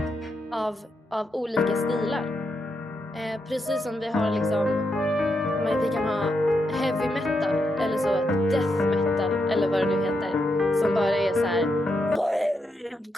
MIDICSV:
0, 0, Header, 1, 4, 480
1, 0, Start_track
1, 0, Key_signature, -3, "major"
1, 0, Tempo, 1034483
1, 9, Time_signature, 4, 2, 24, 8
1, 2889, Tempo, 1025641
1, 5664, End_track
2, 0, Start_track
2, 0, Title_t, "Soft synth lead"
2, 0, Program_c, 0, 80
2, 1695, Note_on_c, 0, 75, 67
2, 1760, Note_off_c, 0, 75, 0
2, 1937, Note_on_c, 0, 72, 75
2, 2274, Note_off_c, 0, 72, 0
2, 2298, Note_on_c, 0, 74, 77
2, 2663, Note_on_c, 0, 72, 80
2, 2670, Note_off_c, 0, 74, 0
2, 2902, Note_on_c, 0, 70, 82
2, 2909, Note_off_c, 0, 72, 0
2, 3145, Note_on_c, 0, 75, 82
2, 3152, Note_off_c, 0, 70, 0
2, 3383, Note_on_c, 0, 74, 90
2, 3390, Note_off_c, 0, 75, 0
2, 3622, Note_on_c, 0, 72, 75
2, 3629, Note_off_c, 0, 74, 0
2, 3866, Note_on_c, 0, 70, 83
2, 3873, Note_off_c, 0, 72, 0
2, 4577, Note_off_c, 0, 70, 0
2, 4583, Note_on_c, 0, 70, 95
2, 5543, Note_on_c, 0, 75, 83
2, 5550, Note_off_c, 0, 70, 0
2, 5664, Note_off_c, 0, 75, 0
2, 5664, End_track
3, 0, Start_track
3, 0, Title_t, "Steel-string acoustic guitar"
3, 0, Program_c, 1, 25
3, 0, Note_on_c, 1, 58, 55
3, 0, Note_on_c, 1, 63, 47
3, 0, Note_on_c, 1, 70, 57
3, 289, Note_off_c, 1, 58, 0
3, 289, Note_off_c, 1, 63, 0
3, 289, Note_off_c, 1, 70, 0
3, 5664, End_track
4, 0, Start_track
4, 0, Title_t, "Grand piano"
4, 0, Program_c, 2, 0
4, 0, Control_c, 2, 64, 127
4, 15, Control_c, 2, 64, 0
4, 90, Control_c, 2, 64, 127
4, 727, Note_on_c, 2, 51, 46
4, 729, Note_on_c, 2, 55, 40
4, 734, Note_on_c, 2, 58, 50
4, 1903, Note_off_c, 2, 51, 0
4, 1904, Note_off_c, 2, 55, 0
4, 1906, Note_off_c, 2, 58, 0
4, 1922, Note_on_c, 2, 44, 43
4, 1928, Control_c, 2, 64, 0
4, 1999, Control_c, 2, 64, 127
4, 2042, Note_on_c, 2, 51, 35
4, 2162, Note_on_c, 2, 60, 41
4, 2285, Note_on_c, 2, 68, 40
4, 2408, Note_on_c, 2, 63, 39
4, 2520, Note_off_c, 2, 51, 0
4, 2527, Note_on_c, 2, 51, 33
4, 2641, Note_off_c, 2, 60, 0
4, 2648, Note_on_c, 2, 60, 40
4, 2760, Note_off_c, 2, 68, 0
4, 2767, Note_on_c, 2, 68, 41
4, 2877, Note_off_c, 2, 51, 0
4, 2884, Note_on_c, 2, 51, 45
4, 2999, Note_off_c, 2, 68, 0
4, 3006, Note_on_c, 2, 68, 35
4, 3117, Note_off_c, 2, 60, 0
4, 3124, Note_on_c, 2, 60, 40
4, 3242, Note_off_c, 2, 68, 0
4, 3249, Note_on_c, 2, 68, 40
4, 3351, Note_off_c, 2, 63, 0
4, 3369, Note_on_c, 2, 63, 45
4, 3484, Note_off_c, 2, 51, 0
4, 3491, Note_on_c, 2, 51, 36
4, 3608, Note_off_c, 2, 60, 0
4, 3615, Note_on_c, 2, 60, 36
4, 3730, Note_off_c, 2, 68, 0
4, 3737, Note_on_c, 2, 68, 40
4, 3831, Note_off_c, 2, 44, 0
4, 3836, Note_off_c, 2, 63, 0
4, 3840, Note_off_c, 2, 51, 0
4, 3846, Note_off_c, 2, 60, 0
4, 3850, Note_off_c, 2, 68, 0
4, 3853, Note_on_c, 2, 43, 47
4, 3857, Control_c, 2, 64, 0
4, 3936, Control_c, 2, 64, 127
4, 3973, Note_on_c, 2, 50, 42
4, 4092, Note_on_c, 2, 55, 41
4, 4215, Note_on_c, 2, 62, 39
4, 4332, Note_on_c, 2, 58, 42
4, 4446, Note_off_c, 2, 50, 0
4, 4453, Note_on_c, 2, 50, 39
4, 4566, Note_off_c, 2, 55, 0
4, 4573, Note_on_c, 2, 55, 43
4, 4687, Note_off_c, 2, 62, 0
4, 4694, Note_on_c, 2, 62, 39
4, 4806, Note_off_c, 2, 50, 0
4, 4813, Note_on_c, 2, 50, 51
4, 4934, Note_on_c, 2, 67, 41
4, 5045, Note_off_c, 2, 55, 0
4, 5052, Note_on_c, 2, 55, 42
4, 5270, Note_off_c, 2, 58, 0
4, 5291, Note_on_c, 2, 58, 48
4, 5404, Note_off_c, 2, 50, 0
4, 5411, Note_on_c, 2, 50, 42
4, 5521, Note_off_c, 2, 55, 0
4, 5528, Note_on_c, 2, 55, 35
4, 5630, Note_off_c, 2, 62, 0
4, 5647, Note_on_c, 2, 62, 44
4, 5664, Note_off_c, 2, 43, 0
4, 5664, Note_off_c, 2, 50, 0
4, 5664, Note_off_c, 2, 55, 0
4, 5664, Note_off_c, 2, 58, 0
4, 5664, Note_off_c, 2, 62, 0
4, 5664, Note_off_c, 2, 67, 0
4, 5664, End_track
0, 0, End_of_file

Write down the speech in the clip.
av, av olika stilar. Eh, precis som vi har liksom, vi kan ha heavy metal eller så death metal eller vad det nu heter som bara är så här